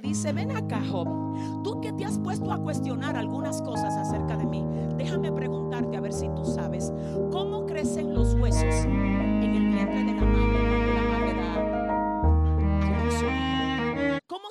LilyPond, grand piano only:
<<
  \new Staff \with { instrumentName = "Grand piano" } { \time 6/8 \key aes \major \tempo 4. = 59 r2. | r2 ees''8 aes''8 | r2. | r2. |
r2. | r2 ees''16 f''16 bes''8 | r2. | }
  \new Staff \with { instrumentName = "Grand piano" } { \clef bass \time 6/8 \key aes \major aes,8 ees8 c'8 ees'4 ees8 | aes,8 ees8 c'8 ees'4 ees8 | ees,8 bes,8 ees8 g4 bes,8 | ees,8 bes,8 ees8 g4 bes,8 |
bes8 ees'8 c'8 ees'8 aes8 ees'8 | aes8 ees'8 aes8 ees'8 aes8 ees'8 | ees8 ees8 ees8 ees8 ees8 ees8 | }
>>